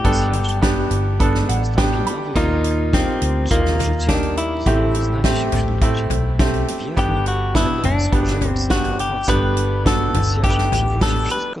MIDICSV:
0, 0, Header, 1, 5, 480
1, 0, Start_track
1, 0, Key_signature, 1, "major"
1, 0, Tempo, 576923
1, 40, Time_signature, 4, 2, 24, 8
1, 9595, End_track
2, 0, Start_track
2, 0, Title_t, "Clean electric guitar"
2, 0, Program_c, 0, 27
2, 0, Note_on_c, 0, 67, 70
2, 491, Note_off_c, 0, 67, 0
2, 1970, Note_on_c, 0, 63, 78
2, 2448, Note_on_c, 0, 60, 70
2, 2460, Note_off_c, 0, 63, 0
2, 2891, Note_off_c, 0, 60, 0
2, 2922, Note_on_c, 0, 58, 76
2, 3402, Note_on_c, 0, 62, 76
2, 3416, Note_off_c, 0, 58, 0
2, 3625, Note_off_c, 0, 62, 0
2, 3642, Note_on_c, 0, 64, 83
2, 4329, Note_off_c, 0, 64, 0
2, 5816, Note_on_c, 0, 67, 80
2, 6033, Note_off_c, 0, 67, 0
2, 6056, Note_on_c, 0, 66, 74
2, 6289, Note_off_c, 0, 66, 0
2, 6293, Note_on_c, 0, 64, 75
2, 6511, Note_off_c, 0, 64, 0
2, 6531, Note_on_c, 0, 62, 81
2, 7064, Note_off_c, 0, 62, 0
2, 7064, Note_on_c, 0, 60, 81
2, 7247, Note_on_c, 0, 66, 74
2, 7269, Note_off_c, 0, 60, 0
2, 7487, Note_off_c, 0, 66, 0
2, 7490, Note_on_c, 0, 67, 73
2, 7710, Note_off_c, 0, 67, 0
2, 7734, Note_on_c, 0, 71, 93
2, 8176, Note_off_c, 0, 71, 0
2, 8213, Note_on_c, 0, 69, 80
2, 8685, Note_off_c, 0, 69, 0
2, 8688, Note_on_c, 0, 67, 76
2, 9169, Note_off_c, 0, 67, 0
2, 9173, Note_on_c, 0, 69, 81
2, 9410, Note_off_c, 0, 69, 0
2, 9414, Note_on_c, 0, 71, 80
2, 9595, Note_off_c, 0, 71, 0
2, 9595, End_track
3, 0, Start_track
3, 0, Title_t, "Upright piano"
3, 0, Program_c, 1, 0
3, 0, Control_c, 1, 64, 127
3, 0, Note_on_c, 1, 59, 59
3, 0, Note_on_c, 1, 62, 56
3, 0, Note_on_c, 1, 64, 61
3, 0, Note_on_c, 1, 66, 67
3, 0, Note_on_c, 1, 67, 66
3, 36, Note_off_c, 1, 59, 0
3, 36, Note_on_c, 1, 59, 76
3, 39, Note_on_c, 1, 50, 55
3, 40, Note_off_c, 1, 62, 0
3, 40, Note_on_c, 1, 43, 55
3, 40, Note_on_c, 1, 62, 76
3, 44, Note_on_c, 1, 69, 87
3, 395, Note_off_c, 1, 59, 0
3, 397, Note_off_c, 1, 62, 0
3, 399, Note_off_c, 1, 69, 0
3, 514, Note_on_c, 1, 59, 74
3, 517, Note_on_c, 1, 62, 66
3, 522, Note_off_c, 1, 67, 0
3, 522, Note_on_c, 1, 67, 83
3, 727, Note_off_c, 1, 43, 0
3, 727, Note_off_c, 1, 50, 0
3, 874, Note_off_c, 1, 59, 0
3, 876, Note_off_c, 1, 62, 0
3, 878, Note_off_c, 1, 67, 0
3, 994, Note_on_c, 1, 59, 74
3, 999, Note_on_c, 1, 62, 69
3, 1003, Note_on_c, 1, 69, 75
3, 1238, Note_on_c, 1, 78, 60
3, 1355, Note_off_c, 1, 59, 0
3, 1357, Note_off_c, 1, 62, 0
3, 1359, Note_off_c, 1, 69, 0
3, 1462, Note_off_c, 1, 78, 0
3, 1475, Note_on_c, 1, 59, 69
3, 1478, Note_on_c, 1, 79, 65
3, 1479, Note_on_c, 1, 62, 67
3, 1482, Note_on_c, 1, 67, 86
3, 1702, Note_off_c, 1, 79, 0
3, 1718, Note_on_c, 1, 83, 64
3, 1835, Note_off_c, 1, 59, 0
3, 1837, Note_off_c, 1, 62, 0
3, 1838, Note_off_c, 1, 67, 0
3, 1943, Note_off_c, 1, 83, 0
3, 1958, Note_on_c, 1, 58, 81
3, 1962, Note_on_c, 1, 46, 55
3, 1963, Note_on_c, 1, 63, 73
3, 1966, Note_on_c, 1, 65, 93
3, 1971, Control_c, 1, 64, 0
3, 1974, Note_off_c, 1, 66, 0
3, 1977, Note_off_c, 1, 64, 0
3, 2110, Control_c, 1, 64, 127
3, 2317, Note_off_c, 1, 58, 0
3, 2319, Note_off_c, 1, 63, 0
3, 2321, Note_off_c, 1, 65, 0
3, 2437, Note_on_c, 1, 58, 63
3, 2441, Note_on_c, 1, 63, 61
3, 2445, Note_on_c, 1, 67, 64
3, 2648, Note_off_c, 1, 46, 0
3, 2796, Note_off_c, 1, 58, 0
3, 2798, Note_off_c, 1, 63, 0
3, 2800, Note_off_c, 1, 67, 0
3, 2917, Note_on_c, 1, 58, 62
3, 2920, Note_on_c, 1, 63, 56
3, 2925, Note_on_c, 1, 65, 69
3, 3276, Note_off_c, 1, 58, 0
3, 3278, Note_off_c, 1, 63, 0
3, 3280, Note_off_c, 1, 65, 0
3, 3398, Note_on_c, 1, 58, 64
3, 3405, Note_on_c, 1, 63, 54
3, 3408, Note_on_c, 1, 67, 67
3, 3757, Note_off_c, 1, 58, 0
3, 3760, Note_off_c, 1, 63, 0
3, 3761, Note_off_c, 1, 67, 0
3, 3879, Note_on_c, 1, 57, 82
3, 3883, Note_on_c, 1, 45, 56
3, 3884, Note_on_c, 1, 52, 56
3, 3884, Note_on_c, 1, 60, 73
3, 3888, Note_on_c, 1, 67, 88
3, 3894, Control_c, 1, 64, 0
3, 4028, Control_c, 1, 64, 127
3, 4237, Note_off_c, 1, 57, 0
3, 4240, Note_off_c, 1, 60, 0
3, 4242, Note_off_c, 1, 67, 0
3, 4359, Note_on_c, 1, 57, 77
3, 4363, Note_on_c, 1, 60, 70
3, 4366, Note_on_c, 1, 67, 80
3, 4569, Note_off_c, 1, 45, 0
3, 4569, Note_off_c, 1, 52, 0
3, 4717, Note_off_c, 1, 57, 0
3, 4719, Note_off_c, 1, 60, 0
3, 4721, Note_off_c, 1, 67, 0
3, 4840, Note_on_c, 1, 57, 71
3, 4844, Note_on_c, 1, 60, 65
3, 4846, Note_on_c, 1, 64, 80
3, 5198, Note_off_c, 1, 57, 0
3, 5200, Note_off_c, 1, 60, 0
3, 5201, Note_off_c, 1, 64, 0
3, 5317, Note_on_c, 1, 57, 74
3, 5320, Note_on_c, 1, 60, 68
3, 5324, Note_on_c, 1, 67, 74
3, 5677, Note_off_c, 1, 57, 0
3, 5678, Note_off_c, 1, 60, 0
3, 5680, Note_off_c, 1, 67, 0
3, 5795, Note_on_c, 1, 59, 79
3, 5798, Note_on_c, 1, 50, 53
3, 5799, Note_on_c, 1, 43, 50
3, 5800, Note_on_c, 1, 62, 74
3, 5803, Note_on_c, 1, 67, 89
3, 5811, Control_c, 1, 64, 0
3, 5965, Control_c, 1, 64, 127
3, 6156, Note_off_c, 1, 59, 0
3, 6158, Note_off_c, 1, 62, 0
3, 6160, Note_off_c, 1, 67, 0
3, 6276, Note_on_c, 1, 59, 65
3, 6281, Note_on_c, 1, 62, 60
3, 6285, Note_on_c, 1, 64, 68
3, 6487, Note_off_c, 1, 50, 0
3, 6488, Note_off_c, 1, 43, 0
3, 6636, Note_off_c, 1, 59, 0
3, 6639, Note_off_c, 1, 62, 0
3, 6641, Note_off_c, 1, 64, 0
3, 6756, Note_on_c, 1, 59, 66
3, 6759, Note_on_c, 1, 62, 56
3, 6763, Note_on_c, 1, 67, 69
3, 7117, Note_off_c, 1, 59, 0
3, 7118, Note_off_c, 1, 62, 0
3, 7120, Note_off_c, 1, 67, 0
3, 7240, Note_on_c, 1, 59, 59
3, 7242, Note_on_c, 1, 62, 55
3, 7247, Note_on_c, 1, 67, 71
3, 7599, Note_off_c, 1, 59, 0
3, 7600, Note_off_c, 1, 62, 0
3, 7602, Note_off_c, 1, 67, 0
3, 7719, Note_on_c, 1, 59, 85
3, 7722, Note_on_c, 1, 50, 52
3, 7722, Note_on_c, 1, 62, 77
3, 7723, Note_on_c, 1, 43, 52
3, 7727, Note_on_c, 1, 67, 92
3, 8078, Note_off_c, 1, 59, 0
3, 8080, Note_off_c, 1, 62, 0
3, 8082, Note_off_c, 1, 67, 0
3, 8195, Note_on_c, 1, 59, 65
3, 8199, Note_on_c, 1, 62, 57
3, 8203, Note_on_c, 1, 66, 67
3, 8410, Note_off_c, 1, 50, 0
3, 8411, Note_off_c, 1, 43, 0
3, 8557, Note_off_c, 1, 59, 0
3, 8559, Note_off_c, 1, 62, 0
3, 8561, Note_off_c, 1, 66, 0
3, 8677, Note_on_c, 1, 57, 52
3, 8680, Note_on_c, 1, 62, 53
3, 8685, Note_on_c, 1, 67, 70
3, 8732, Note_on_c, 1, 59, 59
3, 8735, Note_off_c, 1, 57, 0
3, 9039, Note_off_c, 1, 62, 0
3, 9042, Note_off_c, 1, 67, 0
3, 9065, Note_off_c, 1, 59, 0
3, 9158, Note_on_c, 1, 59, 60
3, 9163, Note_on_c, 1, 62, 53
3, 9167, Note_on_c, 1, 67, 65
3, 9519, Note_off_c, 1, 59, 0
3, 9521, Note_off_c, 1, 62, 0
3, 9523, Note_off_c, 1, 67, 0
3, 9595, End_track
4, 0, Start_track
4, 0, Title_t, "Fingered electric bass"
4, 0, Program_c, 2, 33
4, 41, Note_on_c, 2, 31, 82
4, 727, Note_off_c, 2, 31, 0
4, 757, Note_on_c, 2, 31, 89
4, 1205, Note_off_c, 2, 31, 0
4, 1239, Note_on_c, 2, 33, 73
4, 1687, Note_off_c, 2, 33, 0
4, 1959, Note_on_c, 2, 39, 95
4, 2530, Note_off_c, 2, 39, 0
4, 2678, Note_on_c, 2, 38, 91
4, 2902, Note_off_c, 2, 38, 0
4, 2919, Note_on_c, 2, 39, 79
4, 3847, Note_off_c, 2, 39, 0
4, 3879, Note_on_c, 2, 33, 94
4, 4567, Note_off_c, 2, 33, 0
4, 4601, Note_on_c, 2, 33, 104
4, 5048, Note_off_c, 2, 33, 0
4, 5080, Note_on_c, 2, 35, 78
4, 5528, Note_off_c, 2, 35, 0
4, 5800, Note_on_c, 2, 31, 87
4, 6371, Note_off_c, 2, 31, 0
4, 6518, Note_on_c, 2, 30, 81
4, 6744, Note_off_c, 2, 30, 0
4, 6759, Note_on_c, 2, 31, 74
4, 7688, Note_off_c, 2, 31, 0
4, 7719, Note_on_c, 2, 31, 87
4, 8408, Note_off_c, 2, 31, 0
4, 8439, Note_on_c, 2, 31, 98
4, 8889, Note_off_c, 2, 31, 0
4, 8921, Note_on_c, 2, 33, 80
4, 9370, Note_off_c, 2, 33, 0
4, 9595, End_track
5, 0, Start_track
5, 0, Title_t, "Drums"
5, 38, Note_on_c, 9, 42, 74
5, 39, Note_on_c, 9, 36, 89
5, 121, Note_off_c, 9, 42, 0
5, 122, Note_off_c, 9, 36, 0
5, 276, Note_on_c, 9, 42, 54
5, 359, Note_off_c, 9, 42, 0
5, 404, Note_on_c, 9, 42, 37
5, 487, Note_off_c, 9, 42, 0
5, 521, Note_on_c, 9, 36, 98
5, 521, Note_on_c, 9, 38, 92
5, 525, Note_on_c, 9, 42, 84
5, 604, Note_off_c, 9, 36, 0
5, 605, Note_off_c, 9, 38, 0
5, 608, Note_off_c, 9, 42, 0
5, 754, Note_on_c, 9, 42, 66
5, 838, Note_off_c, 9, 42, 0
5, 998, Note_on_c, 9, 42, 71
5, 1000, Note_on_c, 9, 36, 99
5, 1081, Note_off_c, 9, 42, 0
5, 1083, Note_off_c, 9, 36, 0
5, 1120, Note_on_c, 9, 38, 35
5, 1203, Note_off_c, 9, 38, 0
5, 1241, Note_on_c, 9, 42, 65
5, 1324, Note_off_c, 9, 42, 0
5, 1480, Note_on_c, 9, 38, 104
5, 1481, Note_on_c, 9, 36, 105
5, 1481, Note_on_c, 9, 42, 82
5, 1563, Note_off_c, 9, 38, 0
5, 1564, Note_off_c, 9, 36, 0
5, 1564, Note_off_c, 9, 42, 0
5, 1718, Note_on_c, 9, 42, 56
5, 1802, Note_off_c, 9, 42, 0
5, 1960, Note_on_c, 9, 36, 84
5, 1960, Note_on_c, 9, 42, 71
5, 2043, Note_off_c, 9, 36, 0
5, 2044, Note_off_c, 9, 42, 0
5, 2197, Note_on_c, 9, 42, 57
5, 2281, Note_off_c, 9, 42, 0
5, 2441, Note_on_c, 9, 36, 96
5, 2442, Note_on_c, 9, 38, 90
5, 2445, Note_on_c, 9, 42, 82
5, 2524, Note_off_c, 9, 36, 0
5, 2525, Note_off_c, 9, 38, 0
5, 2528, Note_off_c, 9, 42, 0
5, 2675, Note_on_c, 9, 42, 69
5, 2758, Note_off_c, 9, 42, 0
5, 2919, Note_on_c, 9, 42, 76
5, 2920, Note_on_c, 9, 36, 102
5, 3002, Note_off_c, 9, 42, 0
5, 3003, Note_off_c, 9, 36, 0
5, 3040, Note_on_c, 9, 38, 37
5, 3123, Note_off_c, 9, 38, 0
5, 3158, Note_on_c, 9, 43, 62
5, 3161, Note_on_c, 9, 42, 71
5, 3241, Note_off_c, 9, 43, 0
5, 3244, Note_off_c, 9, 42, 0
5, 3400, Note_on_c, 9, 38, 103
5, 3400, Note_on_c, 9, 42, 79
5, 3401, Note_on_c, 9, 36, 96
5, 3483, Note_off_c, 9, 38, 0
5, 3484, Note_off_c, 9, 36, 0
5, 3484, Note_off_c, 9, 42, 0
5, 3517, Note_on_c, 9, 42, 37
5, 3600, Note_off_c, 9, 42, 0
5, 3638, Note_on_c, 9, 42, 61
5, 3721, Note_off_c, 9, 42, 0
5, 3879, Note_on_c, 9, 36, 83
5, 3879, Note_on_c, 9, 42, 77
5, 3962, Note_off_c, 9, 36, 0
5, 3962, Note_off_c, 9, 42, 0
5, 4115, Note_on_c, 9, 42, 57
5, 4198, Note_off_c, 9, 42, 0
5, 4359, Note_on_c, 9, 36, 92
5, 4360, Note_on_c, 9, 38, 98
5, 4363, Note_on_c, 9, 42, 88
5, 4443, Note_off_c, 9, 36, 0
5, 4443, Note_off_c, 9, 38, 0
5, 4447, Note_off_c, 9, 42, 0
5, 4592, Note_on_c, 9, 42, 64
5, 4598, Note_on_c, 9, 43, 62
5, 4676, Note_off_c, 9, 42, 0
5, 4681, Note_off_c, 9, 43, 0
5, 4837, Note_on_c, 9, 42, 72
5, 4839, Note_on_c, 9, 36, 102
5, 4920, Note_off_c, 9, 42, 0
5, 4922, Note_off_c, 9, 36, 0
5, 5076, Note_on_c, 9, 43, 58
5, 5079, Note_on_c, 9, 42, 65
5, 5159, Note_off_c, 9, 43, 0
5, 5163, Note_off_c, 9, 42, 0
5, 5320, Note_on_c, 9, 36, 97
5, 5320, Note_on_c, 9, 38, 98
5, 5321, Note_on_c, 9, 42, 76
5, 5403, Note_off_c, 9, 36, 0
5, 5403, Note_off_c, 9, 38, 0
5, 5404, Note_off_c, 9, 42, 0
5, 5439, Note_on_c, 9, 42, 37
5, 5522, Note_off_c, 9, 42, 0
5, 5560, Note_on_c, 9, 42, 60
5, 5643, Note_off_c, 9, 42, 0
5, 5800, Note_on_c, 9, 36, 90
5, 5802, Note_on_c, 9, 42, 75
5, 5883, Note_off_c, 9, 36, 0
5, 5885, Note_off_c, 9, 42, 0
5, 6039, Note_on_c, 9, 42, 55
5, 6123, Note_off_c, 9, 42, 0
5, 6281, Note_on_c, 9, 36, 95
5, 6284, Note_on_c, 9, 38, 99
5, 6287, Note_on_c, 9, 42, 79
5, 6365, Note_off_c, 9, 36, 0
5, 6367, Note_off_c, 9, 38, 0
5, 6370, Note_off_c, 9, 42, 0
5, 6517, Note_on_c, 9, 42, 63
5, 6523, Note_on_c, 9, 43, 54
5, 6601, Note_off_c, 9, 42, 0
5, 6607, Note_off_c, 9, 43, 0
5, 6760, Note_on_c, 9, 36, 99
5, 6761, Note_on_c, 9, 42, 75
5, 6844, Note_off_c, 9, 36, 0
5, 6844, Note_off_c, 9, 42, 0
5, 6881, Note_on_c, 9, 38, 34
5, 6965, Note_off_c, 9, 38, 0
5, 6999, Note_on_c, 9, 43, 61
5, 7002, Note_on_c, 9, 42, 64
5, 7082, Note_off_c, 9, 43, 0
5, 7085, Note_off_c, 9, 42, 0
5, 7240, Note_on_c, 9, 38, 99
5, 7240, Note_on_c, 9, 42, 80
5, 7241, Note_on_c, 9, 36, 94
5, 7323, Note_off_c, 9, 38, 0
5, 7324, Note_off_c, 9, 36, 0
5, 7324, Note_off_c, 9, 42, 0
5, 7359, Note_on_c, 9, 42, 37
5, 7442, Note_off_c, 9, 42, 0
5, 7481, Note_on_c, 9, 42, 57
5, 7564, Note_off_c, 9, 42, 0
5, 7720, Note_on_c, 9, 42, 81
5, 7721, Note_on_c, 9, 36, 83
5, 7803, Note_off_c, 9, 42, 0
5, 7804, Note_off_c, 9, 36, 0
5, 7959, Note_on_c, 9, 42, 54
5, 8043, Note_off_c, 9, 42, 0
5, 8203, Note_on_c, 9, 36, 100
5, 8205, Note_on_c, 9, 38, 101
5, 8208, Note_on_c, 9, 42, 92
5, 8286, Note_off_c, 9, 36, 0
5, 8288, Note_off_c, 9, 38, 0
5, 8291, Note_off_c, 9, 42, 0
5, 8439, Note_on_c, 9, 42, 67
5, 8445, Note_on_c, 9, 43, 58
5, 8522, Note_off_c, 9, 42, 0
5, 8528, Note_off_c, 9, 43, 0
5, 8682, Note_on_c, 9, 42, 71
5, 8683, Note_on_c, 9, 36, 92
5, 8766, Note_off_c, 9, 36, 0
5, 8766, Note_off_c, 9, 42, 0
5, 8804, Note_on_c, 9, 38, 35
5, 8888, Note_off_c, 9, 38, 0
5, 8921, Note_on_c, 9, 43, 61
5, 8924, Note_on_c, 9, 42, 70
5, 9004, Note_off_c, 9, 43, 0
5, 9007, Note_off_c, 9, 42, 0
5, 9163, Note_on_c, 9, 38, 105
5, 9164, Note_on_c, 9, 36, 101
5, 9164, Note_on_c, 9, 42, 75
5, 9247, Note_off_c, 9, 36, 0
5, 9247, Note_off_c, 9, 38, 0
5, 9247, Note_off_c, 9, 42, 0
5, 9280, Note_on_c, 9, 42, 35
5, 9364, Note_off_c, 9, 42, 0
5, 9402, Note_on_c, 9, 42, 57
5, 9485, Note_off_c, 9, 42, 0
5, 9595, End_track
0, 0, End_of_file